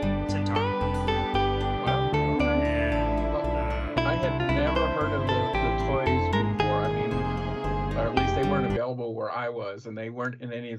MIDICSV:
0, 0, Header, 1, 5, 480
1, 0, Start_track
1, 0, Tempo, 525394
1, 19, Time_signature, 4, 2, 24, 8
1, 8009, End_track
2, 0, Start_track
2, 0, Title_t, "Clean electric guitar"
2, 0, Program_c, 0, 27
2, 0, Note_on_c, 0, 62, 91
2, 513, Note_on_c, 0, 71, 97
2, 528, Note_off_c, 0, 62, 0
2, 984, Note_off_c, 0, 71, 0
2, 988, Note_on_c, 0, 69, 110
2, 1231, Note_off_c, 0, 69, 0
2, 1234, Note_on_c, 0, 67, 104
2, 1703, Note_off_c, 0, 67, 0
2, 1714, Note_on_c, 0, 67, 104
2, 1951, Note_off_c, 0, 67, 0
2, 1955, Note_on_c, 0, 69, 98
2, 2192, Note_off_c, 0, 69, 0
2, 2196, Note_on_c, 0, 74, 105
2, 3592, Note_off_c, 0, 74, 0
2, 3634, Note_on_c, 0, 64, 97
2, 3989, Note_off_c, 0, 64, 0
2, 4019, Note_on_c, 0, 65, 84
2, 4097, Note_off_c, 0, 65, 0
2, 4101, Note_on_c, 0, 64, 88
2, 4180, Note_off_c, 0, 64, 0
2, 4189, Note_on_c, 0, 62, 74
2, 4265, Note_off_c, 0, 62, 0
2, 4266, Note_on_c, 0, 64, 82
2, 4345, Note_off_c, 0, 64, 0
2, 4350, Note_on_c, 0, 72, 99
2, 4827, Note_off_c, 0, 72, 0
2, 4831, Note_on_c, 0, 69, 99
2, 5064, Note_off_c, 0, 69, 0
2, 5067, Note_on_c, 0, 67, 97
2, 5539, Note_off_c, 0, 67, 0
2, 5543, Note_on_c, 0, 69, 94
2, 5782, Note_off_c, 0, 69, 0
2, 5786, Note_on_c, 0, 70, 97
2, 5850, Note_off_c, 0, 70, 0
2, 6028, Note_on_c, 0, 68, 92
2, 7462, Note_off_c, 0, 68, 0
2, 7466, Note_on_c, 0, 67, 103
2, 8009, Note_off_c, 0, 67, 0
2, 8009, End_track
3, 0, Start_track
3, 0, Title_t, "Steel-string acoustic guitar"
3, 0, Program_c, 1, 25
3, 21, Note_on_c, 1, 55, 90
3, 261, Note_on_c, 1, 62, 63
3, 502, Note_on_c, 1, 67, 62
3, 739, Note_on_c, 1, 69, 60
3, 861, Note_off_c, 1, 69, 0
3, 861, Note_on_c, 1, 71, 53
3, 968, Note_off_c, 1, 67, 0
3, 979, Note_on_c, 1, 67, 66
3, 1213, Note_off_c, 1, 71, 0
3, 1224, Note_on_c, 1, 71, 68
3, 1463, Note_off_c, 1, 62, 0
3, 1467, Note_on_c, 1, 62, 66
3, 1692, Note_off_c, 1, 67, 0
3, 1703, Note_on_c, 1, 67, 59
3, 1942, Note_off_c, 1, 55, 0
3, 1951, Note_on_c, 1, 50, 80
3, 1990, Note_off_c, 1, 67, 0
3, 1991, Note_off_c, 1, 71, 0
3, 2183, Note_off_c, 1, 62, 0
3, 2187, Note_on_c, 1, 62, 64
3, 2420, Note_on_c, 1, 64, 63
3, 2664, Note_on_c, 1, 69, 62
3, 2896, Note_off_c, 1, 64, 0
3, 2899, Note_on_c, 1, 64, 64
3, 3134, Note_off_c, 1, 69, 0
3, 3145, Note_on_c, 1, 69, 64
3, 3379, Note_off_c, 1, 62, 0
3, 3383, Note_on_c, 1, 62, 64
3, 3624, Note_off_c, 1, 64, 0
3, 3628, Note_on_c, 1, 64, 65
3, 3859, Note_off_c, 1, 50, 0
3, 3862, Note_on_c, 1, 48, 85
3, 3911, Note_off_c, 1, 69, 0
3, 4097, Note_off_c, 1, 62, 0
3, 4101, Note_on_c, 1, 62, 68
3, 4129, Note_off_c, 1, 64, 0
3, 4340, Note_on_c, 1, 64, 63
3, 4575, Note_on_c, 1, 72, 68
3, 4804, Note_off_c, 1, 64, 0
3, 4815, Note_on_c, 1, 64, 66
3, 5051, Note_off_c, 1, 72, 0
3, 5054, Note_on_c, 1, 72, 64
3, 5287, Note_off_c, 1, 62, 0
3, 5298, Note_on_c, 1, 62, 62
3, 5523, Note_off_c, 1, 64, 0
3, 5534, Note_on_c, 1, 64, 64
3, 5779, Note_on_c, 1, 56, 89
3, 5781, Note_off_c, 1, 48, 0
3, 5825, Note_off_c, 1, 64, 0
3, 5827, Note_off_c, 1, 62, 0
3, 6017, Note_on_c, 1, 63, 61
3, 6254, Note_on_c, 1, 68, 62
3, 6492, Note_off_c, 1, 72, 0
3, 6496, Note_on_c, 1, 72, 67
3, 6724, Note_off_c, 1, 68, 0
3, 6735, Note_on_c, 1, 68, 61
3, 6969, Note_off_c, 1, 72, 0
3, 6980, Note_on_c, 1, 72, 65
3, 7216, Note_off_c, 1, 63, 0
3, 7227, Note_on_c, 1, 63, 68
3, 7457, Note_off_c, 1, 68, 0
3, 7698, Note_off_c, 1, 56, 0
3, 7701, Note_on_c, 1, 55, 95
3, 7748, Note_off_c, 1, 72, 0
3, 7751, Note_off_c, 1, 63, 0
3, 7949, Note_on_c, 1, 62, 69
3, 8009, Note_off_c, 1, 55, 0
3, 8009, Note_off_c, 1, 62, 0
3, 8009, End_track
4, 0, Start_track
4, 0, Title_t, "String section"
4, 0, Program_c, 2, 48
4, 15, Note_on_c, 2, 67, 91
4, 16, Note_on_c, 2, 59, 81
4, 18, Note_on_c, 2, 50, 88
4, 1920, Note_off_c, 2, 59, 0
4, 1920, Note_off_c, 2, 67, 0
4, 1950, Note_on_c, 2, 64, 93
4, 1953, Note_on_c, 2, 53, 72
4, 3847, Note_off_c, 2, 64, 0
4, 3848, Note_off_c, 2, 53, 0
4, 3866, Note_on_c, 2, 60, 77
4, 3866, Note_on_c, 2, 64, 94
4, 5744, Note_off_c, 2, 50, 0
4, 5764, Note_off_c, 2, 60, 0
4, 5764, Note_off_c, 2, 64, 0
4, 5783, Note_on_c, 2, 68, 93
4, 5785, Note_on_c, 2, 58, 80
4, 5786, Note_on_c, 2, 48, 88
4, 7681, Note_off_c, 2, 68, 0
4, 7682, Note_off_c, 2, 58, 0
4, 7683, Note_off_c, 2, 48, 0
4, 7704, Note_on_c, 2, 67, 98
4, 7705, Note_on_c, 2, 50, 92
4, 7707, Note_on_c, 2, 59, 81
4, 8009, Note_off_c, 2, 50, 0
4, 8009, Note_off_c, 2, 59, 0
4, 8009, Note_off_c, 2, 67, 0
4, 8009, End_track
5, 0, Start_track
5, 0, Title_t, "Analog synth bass"
5, 0, Program_c, 3, 38
5, 22, Note_on_c, 3, 31, 104
5, 218, Note_off_c, 3, 31, 0
5, 261, Note_on_c, 3, 31, 89
5, 655, Note_off_c, 3, 31, 0
5, 741, Note_on_c, 3, 29, 105
5, 1135, Note_off_c, 3, 29, 0
5, 1220, Note_on_c, 3, 31, 99
5, 1615, Note_off_c, 3, 31, 0
5, 1701, Note_on_c, 3, 36, 108
5, 1898, Note_off_c, 3, 36, 0
5, 1941, Note_on_c, 3, 38, 117
5, 2138, Note_off_c, 3, 38, 0
5, 2186, Note_on_c, 3, 38, 88
5, 2663, Note_on_c, 3, 33, 98
5, 2677, Note_off_c, 3, 38, 0
5, 3056, Note_off_c, 3, 33, 0
5, 3142, Note_on_c, 3, 35, 95
5, 3536, Note_off_c, 3, 35, 0
5, 3620, Note_on_c, 3, 35, 95
5, 3817, Note_off_c, 3, 35, 0
5, 3858, Note_on_c, 3, 36, 99
5, 4056, Note_off_c, 3, 36, 0
5, 4101, Note_on_c, 3, 36, 98
5, 4494, Note_off_c, 3, 36, 0
5, 4580, Note_on_c, 3, 31, 91
5, 4974, Note_off_c, 3, 31, 0
5, 5056, Note_on_c, 3, 33, 102
5, 5451, Note_off_c, 3, 33, 0
5, 5541, Note_on_c, 3, 29, 104
5, 5784, Note_on_c, 3, 32, 107
5, 5798, Note_off_c, 3, 29, 0
5, 5979, Note_off_c, 3, 32, 0
5, 6023, Note_on_c, 3, 32, 106
5, 6415, Note_off_c, 3, 32, 0
5, 6506, Note_on_c, 3, 29, 94
5, 6897, Note_off_c, 3, 29, 0
5, 6981, Note_on_c, 3, 31, 97
5, 7374, Note_off_c, 3, 31, 0
5, 7465, Note_on_c, 3, 29, 100
5, 7659, Note_off_c, 3, 29, 0
5, 7703, Note_on_c, 3, 31, 96
5, 7898, Note_off_c, 3, 31, 0
5, 7941, Note_on_c, 3, 31, 104
5, 8009, Note_off_c, 3, 31, 0
5, 8009, End_track
0, 0, End_of_file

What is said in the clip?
centaur. Well, all right. and Well, the I had never heard of the the toys before. I mean, or at least they weren't available where I was, and they weren't in any of